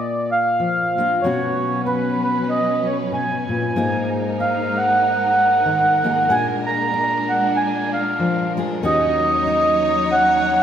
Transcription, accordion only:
0.00 0.30 D5 medium
0.32 1.24 F5 medium
1.22 1.81 C#5 medium
1.87 2.22 B4 medium
2.24 2.50 B4 medium
2.49 2.87 D#5 medium
2.86 2.98 C#5 medium
3.14 4.09 G#5 medium
4.41 4.78 F5 medium
4.78 6.35 F#5 loud
6.31 6.47 G#5 loud
6.66 7.32 A#5 loud
7.30 7.57 F#5 medium
7.57 7.91 G#5 loud
7.93 8.53 F5 medium
8.85 10.15 D#5 loud
10.12 10.63 F#5 loud

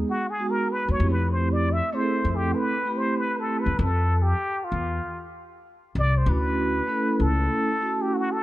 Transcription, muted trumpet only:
0.10 0.32 F#4 medium
0.30 0.52 G#4 medium
0.51 0.74 A#4 medium
0.72 0.93 B4 medium
0.92 1.13 C#5 medium
1.11 1.32 B4 loud
1.32 1.54 C5 medium
1.53 1.74 D5 medium
1.73 1.95 E5 medium
1.94 2.37 C5 medium
2.36 2.57 G4 medium
2.55 2.99 B4 loud
2.98 3.20 C5 medium
3.18 3.41 B4 medium
3.40 3.62 A4 medium
3.61 3.82 B4 medium
3.81 4.24 A4 medium
4.22 4.66 G4 medium
4.64 5.25 F4 medium
5.99 6.19 D5 loud
6.18 6.31 C5 loud
6.29 7.23 B4 medium
7.22 8.03 A4 loud
8.02 8.15 G4 medium
8.14 8.34 F#4 medium
8.32 8.42 A4 medium

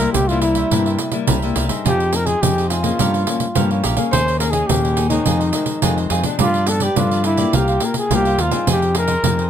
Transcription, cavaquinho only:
0.00 0.28 A#4 medium
0.00 0.28 C5 medium
0.00 0.27 E5 medium
0.30 0.42 A#4 soft
0.30 0.42 C5 soft
0.30 0.43 E5 soft
0.42 0.56 E4 soft
0.42 0.56 A#4 soft
0.42 0.55 C5 soft
0.42 0.55 E5 medium
0.56 0.71 A#4 medium
0.56 0.70 C5 medium
0.56 0.70 E5 medium
0.71 0.85 E4 medium
0.71 0.85 A#4 medium
0.71 0.86 C5 medium
0.71 0.86 E5 medium
0.87 0.98 A#4 soft
0.87 0.99 C5 soft
0.87 0.99 E5 soft
0.99 muted cavaquinho stroke soft
1.28 1.41 E4 medium
1.28 1.42 A#4 medium
1.28 1.42 C5 medium
1.28 1.42 E5 medium
1.43 1.55 A#4 soft
1.43 1.55 C5 soft
1.43 1.56 E5 soft
1.55 1.69 E4 medium
1.55 1.69 A#4 medium
1.55 1.68 C5 medium
1.55 1.67 E5 medium
1.68 1.84 A#4 soft
1.68 1.84 C5 soft
1.68 1.83 E5 soft
1.85 1.98 F4 medium
1.85 1.99 G#4 medium
1.85 1.99 C5 medium
1.85 1.98 D#5 medium
1.99 2.11 G#4 soft
1.99 2.12 C5 soft
1.99 2.12 D#5 soft
2.12 muted cavaquinho stroke soft
2.25 2.55 G#4 medium
2.25 2.55 C5 medium
2.25 2.54 D#5 medium
2.57 2.70 G#4 soft
2.57 2.70 C5 soft
2.57 2.70 D#5 soft
2.70 2.84 F4 medium
2.70 2.84 G#4 medium
2.70 2.83 C5 medium
2.70 2.82 D#5 medium
2.83 2.98 G#4 medium
2.83 2.98 C5 medium
2.83 2.97 D#5 medium
3.00 3.13 G4 medium
3.00 3.13 A#4 medium
3.00 3.13 C#5 medium
3.00 3.12 F5 medium
3.13 3.26 A#4 soft
3.13 3.26 C#5 soft
3.13 3.26 F5 medium
3.26 muted cavaquinho stroke soft
3.55 3.69 G4 medium
3.55 3.69 A#4 medium
3.55 3.69 C#5 medium
3.55 3.70 F5 medium
3.71 3.83 A#4 soft
3.71 3.84 C#5 soft
3.71 3.84 F5 soft
3.83 3.97 G4 medium
3.83 3.97 A#4 medium
3.83 3.96 C#5 medium
3.83 3.95 F5 medium
3.96 4.11 A#4 soft
3.96 4.11 C#5 soft
3.96 4.11 F5 soft
4.11 4.25 D#4 medium
4.11 4.26 G#4 medium
4.11 4.26 C#5 medium
4.11 4.26 D#5 medium
4.27 4.38 G#4 soft
4.27 4.39 C#5 soft
4.27 4.39 D#5 soft
4.39 muted cavaquinho stroke soft
4.52 4.82 G#4 medium
4.52 4.82 C#5 medium
4.52 4.81 D#5 medium
4.83 4.96 G#4 soft
4.83 4.96 C#5 soft
4.83 4.96 D#5 soft
4.96 5.10 D#4 soft
4.96 5.11 G#4 soft
4.96 5.10 C#5 medium
4.96 5.09 D#5 medium
5.10 5.25 G#4 medium
5.10 5.25 C#5 medium
5.10 5.24 D#5 medium
5.26 5.39 F4 medium
5.26 5.40 G#4 medium
5.26 5.39 C5 medium
5.26 5.39 D#5 medium
5.40 5.52 G#4 soft
5.40 5.52 C5 soft
5.40 5.52 D#5 medium
5.53 muted cavaquinho stroke soft
5.82 5.96 F4 medium
5.82 5.96 G#4 medium
5.82 5.96 C5 medium
5.82 5.96 D#5 medium
5.97 6.09 G#4 soft
5.97 6.10 C5 soft
5.97 6.10 D#5 soft
6.10 6.24 F4 medium
6.10 6.24 G#4 medium
6.10 6.23 C5 medium
6.10 6.22 D#5 medium
6.24 6.39 G#4 soft
6.24 6.38 C5 soft
6.24 6.38 D#5 soft
6.39 6.53 F4 medium
6.39 6.53 G4 medium
6.39 6.53 B4 medium
6.39 6.54 D5 medium
6.55 6.66 G4 soft
6.55 6.67 B4 soft
6.55 6.67 D5 medium
6.82 7.10 G4 medium
6.82 7.10 B4 medium
6.82 7.09 D5 medium
7.12 7.24 G4 soft
7.12 7.25 B4 soft
7.12 7.24 D5 soft
7.25 7.38 F4 soft
7.25 7.38 G4 medium
7.25 7.38 B4 medium
7.25 7.37 D5 medium
7.38 7.52 G4 medium
7.38 7.52 B4 medium
7.38 7.52 D5 medium
7.53 7.66 F4 medium
7.53 7.67 A#4 medium
7.53 7.67 C5 medium
7.53 7.67 F5 medium
7.68 7.81 A#4 soft
7.68 7.80 C5 soft
7.68 7.81 F5 medium
7.81 muted cavaquinho stroke soft
8.11 8.24 F4 medium
8.11 8.24 A#4 medium
8.11 8.24 C5 medium
8.11 8.25 F5 medium
8.26 8.38 A#4 soft
8.26 8.39 C5 soft
8.26 8.38 F5 soft
8.38 8.52 F4 medium
8.38 8.52 A#4 medium
8.38 8.51 C5 medium
8.38 8.50 F5 medium
8.52 8.66 A#4 soft
8.52 8.66 C5 soft
8.52 8.65 F5 medium
8.67 8.80 F4 medium
8.67 8.81 G#4 medium
8.67 8.81 C5 medium
8.67 8.81 D#5 medium
8.82 8.95 G#4 soft
8.82 8.95 C5 soft
8.82 8.95 D#5 soft
8.96 muted cavaquinho stroke soft
9.08 9.37 G#4 medium
9.08 9.37 C5 medium
9.08 9.36 D#5 medium
9.39 9.49 G#4 soft
9.39 9.49 C5 soft
9.39 9.49 D#5 soft

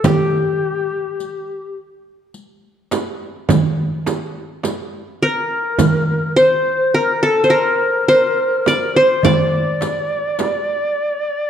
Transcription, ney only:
0.04 0.10 A4 medium
0.09 1.77 G4 medium
5.22 5.28 C5 medium
5.27 6.33 A#4 medium
6.36 6.96 C5 medium
6.95 7.25 A#4 medium
7.24 7.53 A4 medium
7.52 8.97 A#4 medium
8.95 9.25 C5 medium
8.95 9.00 D5 medium
9.23 11.50 D5 medium
9.23 9.28 F5 medium

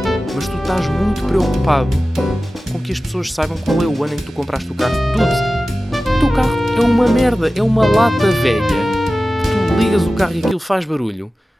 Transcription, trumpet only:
0.05 0.16 A4 medium
0.31 1.39 G4 medium
4.81 5.15 D#5 medium
5.19 5.66 F5 loud
5.93 5.99 D5 medium
6.06 6.32 C5 medium
6.30 7.43 A#4 medium
7.83 8.17 C5 medium
8.20 8.61 D5 loud
8.59 8.74 C5 medium
8.72 9.11 A#4 medium
9.09 10.21 A4 medium

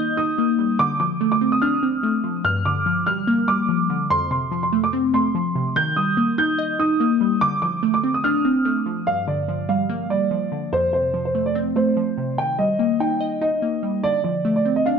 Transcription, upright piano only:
0.00 0.15 G6 medium
0.17 0.76 D#6 medium
0.79 0.96 D6 loud
1.00 1.30 D6 medium
1.32 1.48 D6 medium
1.52 1.60 D#6 medium
1.62 2.41 F6 medium
2.45 2.61 F6 loud
2.65 3.04 D6 medium
3.06 3.46 F6 medium
3.48 4.06 D6 medium
4.10 4.27 C6 loud
4.31 4.61 C6 medium
4.63 4.80 C6 medium
4.84 4.91 D6 medium
5.14 5.72 C6 medium
5.76 5.93 G6 loud
5.96 6.35 D#6 medium
6.38 6.77 G6 medium
6.79 7.38 D#6 medium
7.41 7.58 D6 loud
7.62 7.92 D6 medium
7.94 8.11 D6 medium
8.14 8.22 D#6 medium
8.24 9.03 F6 medium
9.07 9.24 F5 loud
9.28 9.67 D5 medium
9.69 10.08 F5 medium
10.10 10.69 D5 medium
10.73 10.89 C5 loud
10.93 11.23 C5 medium
11.25 11.42 C5 medium
11.46 11.54 D5 medium
11.76 12.34 C5 medium
12.38 12.55 G5 medium
12.58 12.97 D#5 medium
13.00 13.39 G5 medium
13.42 14.00 D#5 medium
14.03 14.20 D5 loud
14.24 14.54 D5 medium
14.56 14.73 D5 medium
14.76 14.84 D#5 medium
14.86 14.99 F5 medium

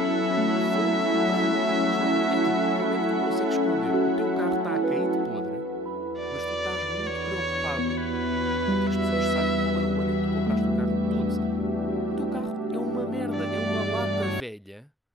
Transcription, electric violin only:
0.00 4.39 E5 loud
6.17 7.08 D5 medium
7.07 7.91 C#5 loud
7.91 7.99 C#5 medium
7.98 8.88 B4 medium
8.87 10.21 E5 loud
13.33 14.25 D5 loud
14.23 14.40 C#5 loud

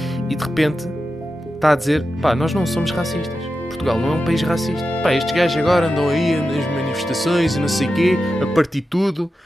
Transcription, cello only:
0.00 1.45 F3 soft
1.93 2.91 A3 soft
2.89 3.36 A#3 soft
3.34 3.82 C4 soft
3.80 4.77 A3 soft
4.77 5.70 A3 soft
5.69 6.14 A#3 soft
6.12 6.60 C4 soft
6.58 7.48 A#3 soft
7.46 7.91 A3 soft
7.89 8.58 G3 soft

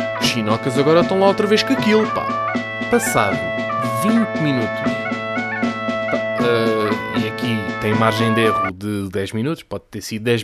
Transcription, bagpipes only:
0.00 8.69 A2 medium
0.00 8.69 A3 medium
0.00 0.16 E5 medium
0.16 0.24 B4 medium
0.24 1.77 A4 medium
1.77 2.00 B4 medium
2.00 2.09 C#5 medium
2.00 2.03 E5 medium
2.09 2.16 D5 medium
2.16 2.29 C#5 medium
2.29 2.48 D5 loud
2.48 2.54 F#5 medium
2.54 2.93 E5 loud
2.93 3.03 G5 loud
3.03 3.32 F#5 loud
3.03 3.06 A5 loud
3.32 3.70 E5 loud
3.70 3.82 D5 loud
3.82 4.08 C#5 medium
4.08 4.16 A4 medium
4.16 4.22 G4 medium
4.22 4.85 A4 loud
4.85 5.05 E5 loud
5.05 5.10 F#5 loud
5.10 5.36 E5 loud
5.36 5.52 F#5 loud
5.52 5.56 A5 medium
5.56 5.63 F#5 medium
5.63 6.08 E5 loud
6.08 6.13 F#5 loud
6.13 6.38 E5 loud
6.38 6.86 C#5 medium
6.86 7.15 B4 medium
6.86 6.89 E5 medium
7.15 7.92 A4 medium
7.92 8.17 B4 medium
8.17 8.42 C#5 loud
8.42 8.65 D5 loud
8.65 8.69 F#5 loud

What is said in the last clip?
Os chinocas agora estão lá outra vez com aquilo, pá. Passado 20 minutos, tá, uh, e aqui tem margem de erro de 10 minutos, pode ter sido 10